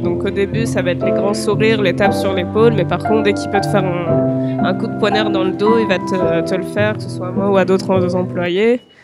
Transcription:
<<
  \new Staff \with { instrumentName = "Felt piano" } { \time 4/4 \key e \phrygian \tempo 4 = 57 << { r4 e''4 g''4 f''8 g''8 | e''8 f''8 g''8 b''8 e''4 b'8 c''8 | } \\ { r4 <a' c''>4 <b' d''>2 | <g' b'>2 <g' b'>2 | } >> }
  \new Staff \with { instrumentName = "Felt piano" } { \clef bass \time 4/4 \key e \phrygian f,8 c8 a8 c8 g,8 d8 d'8 d8 | c8 g8 e'8 g8 e,8 b,8 g8 b,8 | }
>>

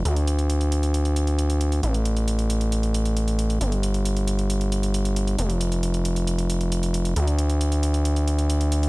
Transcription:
<<
  \new Staff \with { instrumentName = "Analog synth bass" } { \clef bass \time 4/4 \key d \dorian \tempo 4 = 135 d,1 | a,,1 | g,,1 | f,,1 |
d,1 | }
  \new DrumStaff \with { instrumentName = "Drums" } \drummode { \time 4/4 hh16 hh16 hh16 hh16 hh16 hh16 hh16 hh16 hh16 hh16 hh16 hh16 hh16 hh16 hh16 hh16 | hh16 hh16 hh16 hh16 hh16 hh16 hh16 hh16 hh16 hh16 hh16 hh16 hh16 hh16 hh16 hh16 | hh16 hh16 hh16 hh16 hh16 hh16 hh16 hh16 hh16 hh16 hh16 hh16 hh16 hh16 hh16 hh16 | hh16 hh16 hh16 hh16 hh16 hh16 hh16 hh16 hh16 hh16 hh16 hh16 hh16 hh16 hh16 hh16 |
hh16 hh16 hh16 hh16 hh16 hh16 hh16 hh16 hh16 hh16 hh16 hh16 hh16 hh16 hh16 hh16 | }
>>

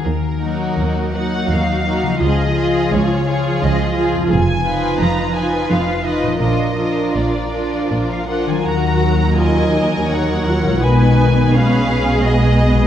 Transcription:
<<
  \new Staff \with { instrumentName = "Violin section" } { \time 3/4 \key ees \minor \tempo 4 = 84 bes'4. ges''8 f''4 | ees''4 des''4 ees''8 r8 | aes''4 bes''8 aes''8 f''8 ees''8 | ees''4 d''4~ d''16 f''16 ges''16 aes''16 |
\key dis \minor ais''4 gis''4 fis''4 | gis''4 eis''4 dis''4 | }
  \new Staff \with { instrumentName = "Violin section" } { \time 3/4 \key ees \minor << { r8 ges'4 ges'4 ges'8 | aes'8 aes'4 aes'4 aes'8 | r8 ces''4 ces''4 ces''8 | bes'8 bes'4 bes'4 bes'8 |
\key dis \minor ais'4 dis''4 cis''4 | b'4 b'4 dis''4 | } \\ { r8 ees'4 ees'4 ees'8 | f'8 f'4 f'4 f'8 | r8 f'4 f'4 f'8 | f'8 f'4 f'4 f'8 |
fis'4 ais'2 | b'4 gis'2 | } >> }
  \new Staff \with { instrumentName = "Harp" } { \time 3/4 \key ees \minor <ees bes ees' ges'>2. | <des f f' aes'>2. | <f, f ees' ces''>2. | <bes, f f' bes'>2. |
\key dis \minor <dis fis dis' ais'>2. | <b, gis dis' b'>2. | }
  \new Staff \with { instrumentName = "Viola section" } { \time 3/4 \key ees \minor << { r8 bes4 bes4 bes8 | f'8 f'4 f'4 f'8 | r8 ees'4 ees'4 ees'8 | d'8 d'4 d'4 d'8 |
\key dis \minor fis'4 eis'8 dis'8 dis'8 eis'8 | dis'4 cis'4 b8 b8 | } \\ { r8 ges4 ges4 ges8 | f8 f4 f4 f8 | r8 f4 f4 f8 | f8 f4 f4 f8 |
dis8 fis4. fis4 | dis4 gis8 gis4. | } >> }
  \new Staff \with { instrumentName = "Cello section" } { \clef bass \time 3/4 \key ees \minor ees,4 ees,4 ees,4 | des,4 des,4 des,4 | f,4 f,4 f,4 | bes,4 bes,4 bes,4 |
\key dis \minor dis,2. | b,2. | }
  \new Staff \with { instrumentName = "Double bass section" } { \clef bass \time 3/4 \key ees \minor ees,4 ees,4 ees,4 | des,4 des,4 des,4 | f,,4 f,,4 f,,4 | bes,,4 bes,,4 bes,,4 |
\key dis \minor dis,2. | b,,2. | }
>>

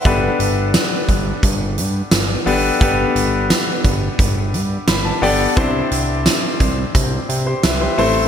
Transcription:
<<
  \new Staff \with { instrumentName = "Grand piano" } { \time 4/4 \key g \major \tempo 4 = 87 << { e''16 r2. r8. | r2. b''16 a''16 g''8 | r2 r8. <g' c''>16 <b' e''>16 <g' c''>8 r16 | } \\ { <b d' g' a' b'>2 r4. <b d' g' a' b'>8 | <b d' g' a' b'>2 r4. <b d' g' a' d''>8 | <c' d' e' g' c''>2 r4. <a c' e' a' c''>8 | } >> }
  \new Staff \with { instrumentName = "Analog synth bass" } { \clef bass \time 4/4 \key g \major g,,8 g,,8. r16 g,,8 g,,8 g,8 g,,8 g,,8 | g,,8 g,,8. r16 g,,8 g,,8 g,8 g,,8 g,,8 | c,8 c,8. r16 c,8 c,8 c8 c,8 a,,8 | }
  \new DrumStaff \with { instrumentName = "Drums" } \drummode { \time 4/4 <hh bd>8 hh8 <hh sn tamb>8 <hh bd>8 <hh bd>8 hh8 <hh sn tamb>8 hho8 | <hh bd>8 hh8 <hh sn tamb>8 <hh bd>8 <hh bd>8 hh8 <hh sn tamb>8 hho8 | <hh bd>8 hh8 <hh sn tamb>8 <hh bd>8 <hh bd>8 hh8 <hh sn tamb>8 hho8 | }
>>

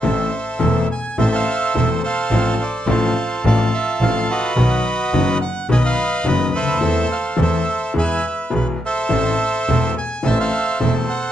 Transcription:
<<
  \new Staff \with { instrumentName = "Bandoneon" } { \time 4/4 \key a \minor \tempo 4 = 106 << { e''4. gis''8 a''16 f''8. e''8 f''8~ | f''8 d''8 c''4 d''8 e''8 f''8 dis''8~ | dis''4. fis''8 gis''16 f''8. dis''8 e''8~ | e''8 f''8 e''4 gis''8 e''8 b'8 e''8~ |
e''4. gis''8 a''16 f''8. e''8 fis''8 | } \\ { <a' c''>4. r8 <c'' e''>16 <a' c''>4~ <a' c''>16 <a' c''>8~ | <a' c''>4 <f' a'>4 <f' a'>4. <fis' b'>8~ | <fis' b'>4. r8 <b' dis''>16 b'4~ b'16 <a' c''>8~ | <a' c''>4 <a' c''>4 <b' e''>4. <a' c''>8~ |
<a' c''>4. r8 <c'' e''>16 <a' c''>4.~ <a' c''>16 | } >> }
  \new Staff \with { instrumentName = "Grand piano" } { \clef bass \time 4/4 \key a \minor <a,, a, e a c' a'>8 r8 <e,, e, e a c' a'>8 r8 <a,, a, e a c' a'>8 r8 <e,, e, e a c' a'>8 r8 | <a,, a, f a c' a'>8 r8 <a,, a, f a c' a'>8 r8 <a,, a, f a c' a'>8 r8 <a,, a, f a c' a'>8 r8 | <b,, b, dis fis b fis'>8 r8 <fis,, fis, dis fis b fis'>8 r8 <b,, b, dis fis b fis'>8 r8 <fis,, fis, dis fis b fis'>8 r32 cis,32 d,32 dis,32 | <e, e a c' a'>8 r8 <e, e a c' a'>8 r8 <e, e gis b gis'>8 r8 <b,, b, e gis b gis'>8 r8 |
<a,, a, e a c' a'>8 r8 <e,, e, e a c' a'>8 r8 <a,, a, e a c' a'>8 r8 <e,, e, e a c' a'>8 r8 | }
  \new Staff \with { instrumentName = "Double bass" } { \clef bass \time 4/4 \key a \minor a,,8 r8 e,,8 r8 a,,8 r8 e,,8 r8 | a,,8 r8 a,,8 r8 a,,8 r8 a,,8 r8 | b,,8 r8 fis,,8 r8 b,,8 r8 fis,,8 d,8 | e,8 r8 e,8 r8 e,8 r8 b,,8 r8 |
a,,8 r8 e,,8 r8 a,,8 r8 e,,8 r8 | }
>>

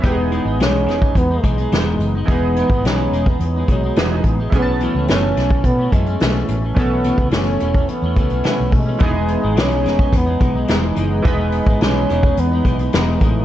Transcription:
<<
  \new Staff \with { instrumentName = "Synth keys" } { \time 4/4 \key e \major \tempo 4 = 107 <e b dis' g' gis'>1 | <e b dis' gis'>2. <e b dis' gis'>4 | <e b cis' gis' a''>1 | <e b cis' a'>1 |
<e b dis' gis'>1 | <e b dis' b'>1 | }
  \new Staff \with { instrumentName = "French horn" } { \time 4/4 \key e \major b4 cis'4 b8 gis4 r8 | b4 cis'8. b16 b8 fis4 r8 | b4 cis'4 b8 gis4 r8 | b4 cis'4 b4. gis8~ |
gis4 cis'4 b4 r8 gis8~ | gis4 cis'4 b4 r8 a8 | }
  \new Staff \with { instrumentName = "Clean electric guitar" } { \time 4/4 \key e \major <e gis b dis'>8 <e gis b dis'>16 <gis b dis'>16 <e gis b dis'>8 <e gis b dis'>16 <gis b dis'>8 <gis b dis'>16 <e gis b dis'>16 <gis b dis'>16 <e gis b dis'>8. <gis b dis'>16 | <e gis b dis'>8 <e gis b dis'>16 <gis b dis'>16 <e gis b dis'>8 <e gis b dis'>16 <gis b dis'>8 <gis b dis'>16 <e gis b dis'>16 <gis b dis'>16 <e gis b dis'>8. <gis b dis'>16 | <b, e a cis'>8 <b, e a cis'>16 <e a cis'>16 <b, e a cis'>8 <b, e a cis'>16 <e a cis'>8 <e a cis'>16 <b, e a cis'>16 <e a cis'>16 <b, e a cis'>8. <e a cis'>16 | <b, e a cis'>8 <b, e a cis'>16 <e a cis'>16 <b, e a cis'>8 <b, e a cis'>16 <e a cis'>8 <e a cis'>16 <b, e a cis'>16 <e a cis'>16 <b, e a cis'>8. <e a cis'>16 |
<e gis b dis'>16 <gis b dis'>8 <gis b dis'>16 <e gis b dis'>16 <gis b dis'>16 <e gis b dis'>16 <gis b dis'>8 <gis b dis'>16 <e gis b dis'>16 <gis b dis'>16 <e gis b dis'>8 <e gis b dis'>8 | <e gis b dis'>16 <gis b dis'>8 <gis b dis'>16 <e gis b dis'>8 <e gis b dis'>16 <gis b dis'>8 <gis b dis'>16 <e gis b dis'>16 <gis b dis'>16 <e gis b dis'>8 <e gis b dis'>8 | }
  \new Staff \with { instrumentName = "Fingered electric bass" } { \clef bass \time 4/4 \key e \major e,,8. gis,,16 b,,8 e,,8 e,8 b,,8 e,,8 fis,,8 | e,,8. gis,,16 b,,8 e,,8 e,8 b,,8 e,,8 a,,8 | b,,8. cis,16 fis,,8 b,,8 b,8 fis,8 b,,8 a,,8 | b,,8. cis,16 fis,,8 e,,8 r16 e,16 cis,16 b,,16 r16 b,,16 b,8 |
e,,8. gis,,16 b,,8 e,,8 e,8 b,,8 e,,8 fis,,8 | e,,8. gis,,16 b,,8 e,,8 e,8 b,,8 e,,8 a,,8 | }
  \new DrumStaff \with { instrumentName = "Drums" } \drummode { \time 4/4 <hh bd>8 hh8 <hh sn>8 <hh sn>16 bd16 <hh bd>8 <hh bd>16 hh16 <hh sn>8 hh8 | <hh bd>8 hh16 bd16 <hh sn>16 hh16 hh16 bd16 hh8 <hh bd>8 <hh sn>8 <hh bd>8 | <hh bd>8 hh8 <hh sn>8 <hh sn>16 bd16 <hh bd>8 <hh bd>16 hh16 <hh sn>8 hh8 | <hh bd>8 hh16 bd16 <hh sn>16 hh16 hh16 bd16 hh8 <hh bd>16 hh16 <hh sn>8 <hho bd>8 |
<hh bd>8 hh8 <hh sn>8 <hh sn>16 bd16 <hh bd>8 <hh bd>8 <hh sn>8 hh8 | <hh bd>8 hh16 bd16 <hh sn>8 hh16 bd16 hh8 <hh bd>16 hh16 <hh sn>8 <hh bd>8 | }
>>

